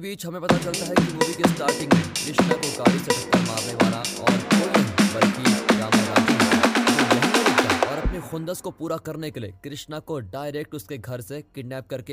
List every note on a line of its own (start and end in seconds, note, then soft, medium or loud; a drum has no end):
0.50 4.26 G1 medium
0.50 kick loud
0.50 snare soft
0.50 closed hi-hat medium
0.62 closed hi-hat soft
0.74 open hi-hat loud
0.86 closed hi-hat soft
0.97 kick loud
0.97 snare soft
0.97 closed hi-hat medium
1.09 closed hi-hat soft
1.21 cross-stick medium
1.21 open hi-hat loud
1.33 closed hi-hat soft
1.45 kick loud
1.45 snare medium
1.45 closed hi-hat medium
1.57 closed hi-hat soft
1.68 cross-stick medium
1.68 open hi-hat loud
1.80 closed hi-hat soft
1.92 kick loud
1.92 snare medium
1.92 closed hi-hat medium
2.04 closed hi-hat soft
2.16 open hi-hat loud
2.27 closed hi-hat soft
2.39 kick loud
2.39 snare medium
2.39 closed hi-hat medium
2.51 cross-stick medium
2.51 closed hi-hat soft
2.63 open hi-hat loud
2.75 closed hi-hat soft
2.86 kick loud
2.86 snare medium
2.86 closed hi-hat medium
2.98 closed hi-hat soft
3.10 cross-stick medium
3.10 open hi-hat loud
3.22 closed hi-hat soft
3.34 kick loud
3.34 snare medium
3.34 closed hi-hat medium
3.46 open hi-hat medium
3.57 open hi-hat loud
3.69 closed hi-hat soft
3.81 kick loud
3.81 snare medium
3.81 closed hi-hat medium
3.93 closed hi-hat soft
4.05 open hi-hat loud
4.16 closed hi-hat soft
4.28 6.15 C2 medium
4.28 kick loud
4.28 snare medium
4.28 closed hi-hat medium
4.40 closed hi-hat soft
4.52 snare medium
4.52 open hi-hat loud
4.64 closed hi-hat soft
4.75 kick loud
4.75 snare medium
4.75 closed hi-hat medium
4.87 closed hi-hat soft
4.99 snare medium
4.99 open hi-hat loud
5.11 closed hi-hat soft
5.23 kick loud
5.23 snare medium
5.23 closed hi-hat medium
5.35 closed hi-hat soft
5.46 snare medium
5.46 open hi-hat loud
5.58 closed hi-hat soft
5.70 kick loud
5.70 snare medium
5.70 closed hi-hat medium
5.82 closed hi-hat soft
5.93 snare medium
5.93 open hi-hat loud
6.05 closed hi-hat soft
6.17 7.82 D2 medium
6.17 kick loud
6.17 snare medium
6.17 closed hi-hat medium
6.29 snare medium
6.29 closed hi-hat soft
6.41 snare medium
6.41 open hi-hat loud
6.53 snare medium
6.53 closed hi-hat soft
6.64 kick loud
6.64 snare loud
6.64 closed hi-hat medium
6.76 snare medium
6.76 closed hi-hat soft
6.88 snare loud
6.88 open hi-hat loud
7.00 snare medium
7.00 closed hi-hat soft
7.12 kick loud
7.12 snare loud
7.12 closed hi-hat medium
7.23 snare medium
7.23 open hi-hat medium
7.35 snare loud
7.35 open hi-hat loud
7.47 snare medium
7.47 closed hi-hat soft
7.59 kick loud
7.59 snare loud
7.59 closed hi-hat medium
7.71 snare loud
7.71 closed hi-hat soft
7.83 8.04 G1 medium
7.83 kick loud